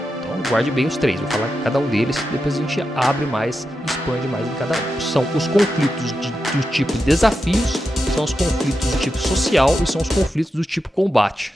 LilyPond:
<<
  \new Staff \with { instrumentName = "Supersaw synth" } { \time 4/4 \key c \major \tempo 4 = 140 <d c' f' d''>1~ | <d c' f' d''>1 | <e b g' e''>1~ | <e b g' e''>1 |
<c' g' b' e''>1~ | <c' g' b' e''>1 | }
  \new Staff \with { instrumentName = "Analog synth bass" } { \clef bass \time 4/4 \key c \major r1 | r1 | r1 | r1 |
r16 c,16 c,16 g,,16 r16 c,16 c,16 c,16 r16 c,16 c,16 g,,16 r16 c,16 c,16 c,16 | r16 c,16 c,16 g,,16 r16 c,16 c,16 c,16 r16 c,16 c,16 g,,16 r16 c,16 c,16 c,16 | }
  \new DrumStaff \with { instrumentName = "Drums" } \drummode { \time 4/4 r4 hc4 r4 hc4 | r4 hc4 r4 hc4 | r4 hc4 r4 hc4 | r4 hc8 hc8 r4 hc4 |
<hh bd sn>16 hh16 hho16 <hh sn>16 <hh bd>16 hh16 <hho sn>16 hh16 <hh bd sn>16 hh16 hho16 <hh sn>16 <hh bd>16 hh16 hho16 hh16 | <hh bd sn>16 hh16 hho16 <hh sn>16 <hh bd>16 hh16 <hho sn>16 hh16 <hh bd sn>16 hh16 hho16 hh16 <hh bd>16 hh16 <hho sn>16 hh16 | }
>>